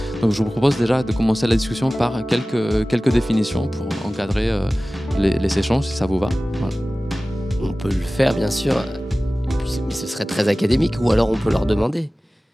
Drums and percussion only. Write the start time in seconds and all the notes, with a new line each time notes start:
0.14 snare
0.31 closed hi-hat
0.71 snare, closed hi-hat
1.11 kick, closed hi-hat
1.51 kick, closed hi-hat
1.91 closed hi-hat
2.31 snare, closed hi-hat
2.71 kick, closed hi-hat
3.11 kick, closed hi-hat
3.33 closed hi-hat
3.51 closed hi-hat
3.91 snare, open hi-hat
4.14 closed hi-hat
4.31 kick, closed hi-hat
4.71 kick, closed hi-hat
4.94 snare
5.11 kick, closed hi-hat
5.51 snare, closed hi-hat
5.91 closed hi-hat
6.31 kick, closed hi-hat
6.54 snare
6.71 closed hi-hat
7.11 snare, closed hi-hat
7.51 kick, closed hi-hat
7.91 kick, closed hi-hat
8.31 closed hi-hat
8.71 snare, closed hi-hat
9.11 kick, closed hi-hat
9.50 kick, closed hi-hat
9.73 closed hi-hat
9.91 closed hi-hat
10.31 snare, open hi-hat
10.53 closed hi-hat
10.71 kick, closed hi-hat
11.11 kick, closed hi-hat
11.34 snare
11.51 kick, closed hi-hat